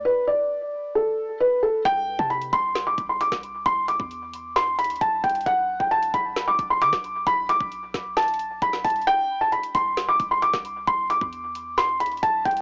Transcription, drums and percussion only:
1.85 kick, closed hi-hat
2.19 kick
2.30 closed hi-hat
2.42 closed hi-hat
2.53 kick, closed hi-hat
2.75 snare, closed hi-hat
2.98 kick, closed hi-hat
3.21 closed hi-hat
3.32 kick, snare
3.43 closed hi-hat
3.66 kick, closed hi-hat
3.88 closed hi-hat
4.00 kick
4.11 closed hi-hat
4.33 closed hi-hat
4.56 snare, closed hi-hat
4.79 closed hi-hat
4.84 closed hi-hat
4.90 closed hi-hat
4.95 closed hi-hat
5.01 kick, closed hi-hat
5.24 kick, closed hi-hat
5.29 closed hi-hat
5.35 closed hi-hat
5.41 closed hi-hat
5.46 kick, closed hi-hat
5.80 kick
5.91 closed hi-hat
6.03 closed hi-hat
6.14 kick, closed hi-hat
6.36 snare, closed hi-hat
6.59 kick, closed hi-hat
6.82 closed hi-hat
6.93 kick, snare
7.04 closed hi-hat
7.27 kick, closed hi-hat
7.49 closed hi-hat
7.61 kick
7.72 closed hi-hat
7.94 kick, snare, closed hi-hat
8.17 snare, closed hi-hat
8.23 closed hi-hat
8.28 closed hi-hat
8.34 closed hi-hat
8.39 closed hi-hat
8.62 kick, closed hi-hat
8.73 snare
8.85 kick, closed hi-hat, open hi-hat
8.90 closed hi-hat
8.96 closed hi-hat
9.02 closed hi-hat
9.07 closed hi-hat
9.52 closed hi-hat
9.64 closed hi-hat
9.75 kick, closed hi-hat
9.97 snare, closed hi-hat
10.20 kick, closed hi-hat
10.42 closed hi-hat
10.54 kick, snare
10.65 closed hi-hat
10.88 kick, closed hi-hat
11.10 closed hi-hat
11.21 kick
11.33 closed hi-hat
11.55 closed hi-hat
11.78 snare, closed hi-hat
12.00 closed hi-hat
12.06 closed hi-hat
12.12 closed hi-hat
12.17 closed hi-hat
12.23 kick, closed hi-hat
12.45 kick, closed hi-hat
12.51 closed hi-hat
12.57 closed hi-hat

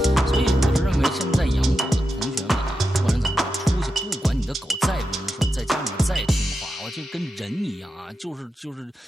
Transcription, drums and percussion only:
0.04 closed hi-hat, shaker
0.17 kick, clap, closed hi-hat, shaker
0.33 darbuka ka, claves, shaker
0.46 darbuka tek, shaker
0.63 closed hi-hat, darbuka dum, shaker
0.75 kick, closed hi-hat, shaker
0.92 darbuka ka, shaker
1.05 clap, darbuka ka, claves, shaker
1.21 closed hi-hat, shaker
1.34 kick, closed hi-hat, shaker
1.51 shaker
1.63 darbuka ka, shaker
1.79 closed hi-hat, darbuka tek, claves, shaker
1.92 kick, closed hi-hat, shaker
2.09 shaker
2.21 darbuka tek, shaker
2.37 closed hi-hat, shaker
2.50 kick, clap, closed hi-hat, claves, shaker
2.67 darbuka ka, shaker
2.80 darbuka dum, shaker
2.95 closed hi-hat, darbuka dum, shaker
3.08 kick, closed hi-hat, shaker
3.25 darbuka tek, claves, shaker
3.37 clap, darbuka ka, shaker
3.54 closed hi-hat, shaker
3.67 kick, closed hi-hat, shaker
3.82 darbuka ka, shaker
3.96 darbuka tek, claves, shaker
4.12 closed hi-hat, shaker
4.25 kick, closed hi-hat, shaker
4.42 shaker
4.55 shaker
4.70 closed hi-hat, claves, shaker
4.83 kick, clap, closed hi-hat, shaker
5.00 shaker
5.13 shaker
5.28 closed hi-hat, shaker
5.41 kick, closed hi-hat, claves, shaker
5.59 shaker
5.71 clap, shaker
5.87 closed hi-hat, shaker
6.00 kick, closed hi-hat, shaker
6.16 claves, shaker
6.29 kick, crash

